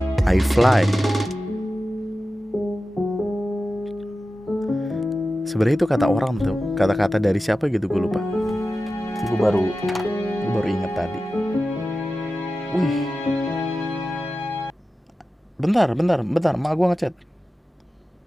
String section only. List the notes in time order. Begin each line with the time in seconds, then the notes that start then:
Already playing: C#3 C#4 E4 G#4
8.11 F#3 C#4 F#4 G#5
11.54 C#3 E4 G#5